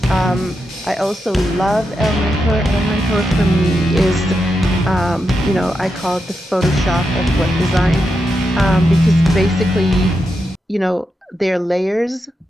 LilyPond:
<<
  \new Staff \with { instrumentName = "Distorted electric guitar" } { \clef bass \time 4/4 \key b \minor \tempo 4 = 91 <b,, b,>16 r2 r8. <d, d>4 | <b,, b,>4 <e, e>4 <fis, fis>4 <eis, eis>16 b,,8 r16 | <b,, b,>16 r4. r16 <d, d>16 <b, b>16 <b,, b,>8 <d, d>16 <e, e>16 <b,, b,>16 <e, e>16 | <b,, b,>4 <e, e>4 <fis, fis>4 <eis, eis>16 b,,8 r16 | }
  \new Staff \with { instrumentName = "Distorted electric guitar" } { \clef bass \time 4/4 \key b \minor <b,, b,>16 r2 r8. <d, d>4 | <b,, b,>4 <e, e>4 <fis, fis>4 <eis, eis>16 b,,8 r16 | <b,, b,>16 r4. r16 <d, d>16 <b, b>16 <b,, b,>8 <d, d>16 <e, e>16 <b,, b,>16 <e, e>16 | <b,, b,>4 <e, e>4 <fis, fis>4 <eis, eis>16 b,,8 r16 | }
  \new Staff \with { instrumentName = "Fretless electric bass" } { \clef bass \time 4/4 \key b \minor b,,,16 r2 r8. d,,4 | b,,,4 e,,4 fis,,4 eis,,16 b,,,8 r16 | b,,,16 r4. r16 d,,16 b,,16 b,,,8 d,,16 e,,16 b,,,16 e,,16 | b,,,4 e,,4 fis,,4 eis,,16 b,,,8 r16 | }
  \new DrumStaff \with { instrumentName = "Drums" } \drummode { \time 4/4 <hho bd>8 hho8 hho8 hho8 <hho bd sn>8 hho8 sn16 tommh16 toml16 tomfh16 | <hho bd>8 hho16 sn16 <hho bd>8 hho8 <hho bd sn>8 hho8 <hho bd>8 hho8 | <hho bd>8 hho16 sn16 hho8 hho8 <hho sn>16 bd16 hho8 <hho bd>8 hho16 bd16 | <hho bd>8 hho8 <hho bd>8 hho8 <hho bd sn>8 hho8 <hho bd>8 hho8 | }
>>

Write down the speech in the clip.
Um, I also love Elementor. Elementor for me is, um, you know, I call it the Photoshop of web design um, because basically, you know, they're layers